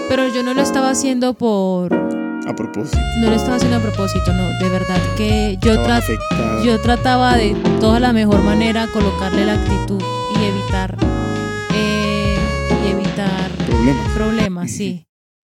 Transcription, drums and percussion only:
2.93 kick loud
2.93 closed hi-hat medium
3.27 closed hi-hat medium
3.61 snare loud
3.61 closed hi-hat medium
3.94 closed hi-hat medium
4.16 kick medium
4.27 kick medium
4.27 closed hi-hat medium
4.61 closed hi-hat medium
4.95 snare loud
4.95 closed hi-hat medium
5.29 kick medium
5.29 closed hi-hat medium
5.62 kick loud
5.62 closed hi-hat medium
5.97 closed hi-hat medium
6.31 snare loud
6.31 closed hi-hat medium
6.64 closed hi-hat medium
6.86 kick medium
6.97 closed hi-hat medium
7.31 kick medium
7.31 closed hi-hat medium
7.53 snare soft
7.65 snare loud
7.65 closed hi-hat medium
7.86 kick medium
7.99 closed hi-hat medium
8.32 kick loud
8.32 closed hi-hat medium
8.66 closed hi-hat medium
9.00 snare loud
9.00 closed hi-hat medium
9.34 closed hi-hat medium
9.55 kick medium
9.66 kick medium
9.66 closed hi-hat medium
10.00 closed hi-hat medium
10.35 snare loud
10.35 closed hi-hat loud
10.68 kick medium
10.68 closed hi-hat medium
11.02 kick loud
11.02 closed hi-hat loud
11.36 closed hi-hat medium
11.70 snare loud
11.70 closed hi-hat medium
12.03 closed hi-hat medium
12.25 kick medium
12.36 snare medium
12.36 closed hi-hat medium
12.70 snare medium
12.70 closed hi-hat medium
13.04 snare medium
13.04 closed hi-hat loud
13.26 snare medium
13.38 snare loud
13.38 open hi-hat soft
13.60 snare medium
13.71 kick loud
13.71 closed hi-hat medium
13.71 crash medium
14.05 kick medium
14.05 closed hi-hat medium
14.40 snare loud
14.40 closed hi-hat medium

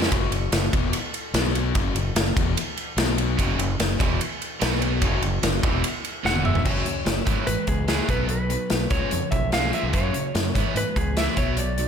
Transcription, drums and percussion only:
0.02 snare medium
0.12 kick loud
0.12 ride medium
0.32 ride medium
0.52 snare loud
0.52 ride medium
0.73 kick loud
0.73 ride medium
0.93 ride loud
1.14 ride medium
1.34 snare loud
1.34 ride medium
1.55 ride medium
1.75 kick loud
1.75 ride medium
1.96 ride medium
2.16 snare loud
2.16 ride medium
2.37 kick loud
2.37 ride medium
2.57 ride loud
2.77 ride medium
2.98 snare loud
2.98 ride medium
3.18 ride medium
3.39 kick medium
3.39 ride medium
3.59 ride medium
3.80 snare medium
3.80 ride medium
4.00 kick loud
4.00 ride medium
4.21 ride loud
4.42 ride medium
4.61 snare loud
4.61 ride medium
4.82 ride medium
5.02 kick loud
5.02 ride medium
5.22 ride medium
5.43 snare loud
5.43 ride medium
5.63 kick loud
5.63 ride medium
5.84 ride loud
6.05 ride medium
6.25 snare medium
6.35 high tom medium
6.45 mid tom medium
6.55 floor tom loud
6.65 kick loud
6.65 crash medium
6.86 closed hi-hat medium
7.06 snare medium
7.06 closed hi-hat medium
7.27 kick loud
7.27 closed hi-hat medium
7.47 closed hi-hat medium
7.67 kick medium
7.67 closed hi-hat medium
7.88 snare loud
7.88 closed hi-hat medium
8.09 kick medium
8.09 closed hi-hat medium
8.29 closed hi-hat medium
8.50 closed hi-hat medium
8.70 snare medium
8.70 closed hi-hat medium
8.90 kick loud
8.90 closed hi-hat medium
9.11 closed hi-hat medium
9.32 kick medium
9.32 closed hi-hat soft
9.52 snare medium
9.52 closed hi-hat medium
9.73 closed hi-hat medium
9.93 kick medium
9.93 closed hi-hat medium
10.14 closed hi-hat medium
10.35 snare medium
10.35 closed hi-hat medium
10.55 kick medium
10.55 closed hi-hat medium
10.76 closed hi-hat medium
10.96 kick medium
10.96 closed hi-hat medium
11.17 snare medium
11.17 closed hi-hat medium
11.37 kick medium
11.37 closed hi-hat medium
11.57 closed hi-hat medium
11.78 closed hi-hat medium

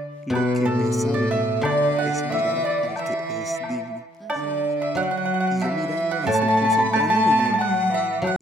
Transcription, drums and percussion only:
0.33 high woodblock medium
1.63 high woodblock medium
2.30 low woodblock soft
2.96 high woodblock medium
3.63 high woodblock soft
4.30 high woodblock medium
5.62 high woodblock medium
6.93 high woodblock medium
8.24 high woodblock medium

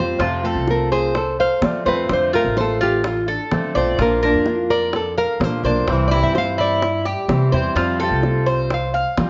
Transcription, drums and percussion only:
0.20 high bongo medium
0.68 high bongo medium
1.15 high bongo medium
1.62 high bongo medium
1.62 low bongo medium
2.10 high bongo medium
2.57 high bongo medium
2.81 high bongo soft
3.04 high bongo medium
3.28 high bongo soft
3.52 high bongo medium
3.52 low bongo medium
3.76 high bongo soft
3.99 high bongo medium
4.46 high bongo medium
4.93 high bongo medium
5.41 high bongo medium
5.41 low bongo medium
5.88 high bongo medium
6.35 high bongo medium
6.59 high bongo soft
6.83 high bongo medium
7.05 high bongo soft
7.29 high bongo medium
7.29 low bongo medium
7.53 high bongo soft
7.77 high bongo medium
8.23 high bongo medium
8.70 high bongo medium
9.17 high bongo medium
9.17 low bongo medium

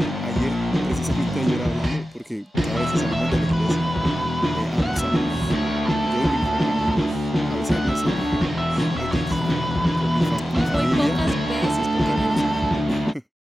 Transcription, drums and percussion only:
0.36 kick loud
0.36 open hi-hat medium
0.73 snare loud
0.73 open hi-hat medium
0.91 kick medium
1.10 kick loud
1.10 open hi-hat medium
1.46 snare loud
1.46 open hi-hat medium
1.65 kick loud
1.84 kick loud
1.84 crash loud
2.57 kick loud
2.57 snare loud
2.57 crash loud
2.94 snare loud
2.94 open hi-hat medium
3.32 kick loud
3.32 snare loud
3.32 open hi-hat medium
3.50 kick medium
3.68 snare loud
3.68 open hi-hat medium
3.96 kick medium
4.05 kick loud
4.05 snare loud
4.05 open hi-hat medium
4.42 snare loud
4.42 open hi-hat medium
4.77 kick loud
4.77 snare loud
4.77 open hi-hat medium
4.96 kick medium
5.13 snare loud
5.13 open hi-hat medium
5.42 kick medium
5.50 kick loud
5.50 snare loud
5.50 crash loud
5.88 snare loud
5.88 open hi-hat medium
6.23 kick loud
6.23 snare loud
6.23 open hi-hat medium
6.42 kick medium
6.59 snare loud
6.59 open hi-hat medium
6.88 kick medium
6.97 kick loud
6.97 snare loud
6.97 open hi-hat medium
7.34 snare loud
7.34 open hi-hat medium
7.69 kick loud
7.69 snare loud
7.69 open hi-hat medium
7.87 kick medium
8.06 snare loud
8.06 open hi-hat medium
8.32 kick medium
8.41 kick loud
8.41 snare loud
8.41 crash loud
8.78 snare loud
8.78 open hi-hat medium
9.13 kick loud
9.13 snare loud
9.13 open hi-hat medium
9.31 kick medium
9.49 snare loud
9.49 open hi-hat medium
9.76 kick medium
9.85 kick loud
9.85 snare loud
9.85 open hi-hat medium
10.20 snare loud
10.20 open hi-hat medium
10.56 kick loud
10.56 snare loud
10.56 open hi-hat medium
10.74 kick medium
10.92 snare loud
10.92 open hi-hat medium
11.19 kick medium
11.27 kick loud
11.27 snare loud
11.27 crash loud
11.62 snare loud
11.62 open hi-hat medium
11.99 kick loud
11.99 snare loud
11.99 open hi-hat medium
12.18 kick medium
12.36 snare loud
12.36 open hi-hat medium
12.62 kick medium
12.71 kick medium
12.71 snare medium
12.89 snare medium
13.07 snare medium

